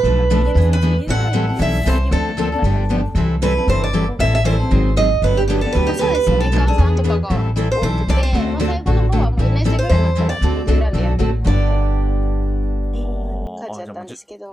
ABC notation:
X:1
M:4/4
L:1/8
Q:"Swing" 1/4=232
K:G
V:1 name="Steel-string acoustic guitar"
B4- B B2 z | f4 e2 c2 | A6 z2 | z2 B2 c d2 z |
e e c4 _e2 | B G G A B G B B- | B A2 _A4 z | z3 c c2 d c- |
c3 z4 z | z3 c c3 d- | d6 z2 | d8- |
d8 |]
V:2 name="Steel-string acoustic guitar"
[B,,=F,A,DA] z [B,,F,A,DA] [A,DA] [E,B,D^G] z [E,B,DG] z | [E,G,CEA] z [E,G,CEA] [CEA] [E,G,CEA] z [E,G,CEA] z | [D,=F,CDA] z [D,F,CDA] [CDA] [D,F,B,DG] z [D,F,B,DG] z | [C,E,G,CEA] z [C,E,G,CEA] [G,CEA] [C,E,G,CEA] z [C,E,G,CEA] z |
[E,G,CEA] z [E,G,CEA] [CEA] [_E,_G,C_E_A] z [E,G,CEA] z | [D,F,B,DG] z [D,F,B,DG] [B,DG] [D,F,B,DG] z [D,F,B,DG] z | [B,,=F,A,DA] z [B,,F,A,DA] [A,DA] [E,B,D^G] z [E,B,DG] z | [E,G,CEA] z [E,G,CEA] z [E,G,CEA] z [E,G,CEA] z |
[D,A,CFA] z [D,A,CFA] z [D,A,CFA] z [D,A,CFA] z | [E,G,CEA] z [E,G,CEA] z [E,G,CEA] z [E,G,CEA] z | [D,A,CFA] z [D,A,CFA] z [D,A,CFA] z [D,A,CFA] z | [G,,D,B,DG]8- |
[G,,D,B,DG]8 |]
V:3 name="Steel-string acoustic guitar"
[B,,=F,A,DAB] z [B,,F,A,DAB] z [E,B,D^GB] z [E,B,DGB] z | [E,G,CEA] z [E,G,CEA] z [E,G,CEA] z [E,G,CEA] z | [D,=F,CDA] z [D,F,CDA] z [D,F,B,DG] z [D,F,B,DG] z | [C,E,G,CEA] z [C,E,G,CEA] z [C,E,G,CEA] z [C,E,G,CEA] z |
[E,G,CEA] z [E,G,CEA] z [_E,_G,C_E_A] z [E,G,CEA] z | [D,F,B,DG] z [D,F,B,DG] z [D,F,B,DG] z [D,F,B,DG] z | [B,,=F,A,DAB] z [B,,F,A,DAB] z [E,B,D^GB] z [E,B,DGB] z | [E,G,CEA] z [E,G,CEA] z [E,G,CEA] z [E,G,CEA] z |
[D,A,CFA] z [D,A,CFA] z [D,A,CFA] z [D,A,CFA] z | [E,G,CEA] z [E,G,CEA] z [E,G,CEA] z [E,G,CEA] z | [D,A,CFA] z [D,A,CFA] z [D,A,CFA] z [D,A,CFA] z | [G,,D,B,DG]8- |
[G,,D,B,DG]8 |]
V:4 name="Upright bass" clef=bass
B,,,4 E,,4 | A,,,4 B,,,2 C,,2 | D,,4 G,,,4 | C,,4 G,,,4 |
A,,,4 _A,,,4 | G,,,4 D,,4 | B,,,4 E,,4 | A,,,4 B,,,2 C,,2 |
D,,4 A,,,4 | A,,,4 E,,4 | D,,2 C,,2 B,,,2 A,,,2 | G,,,8- |
G,,,8 |]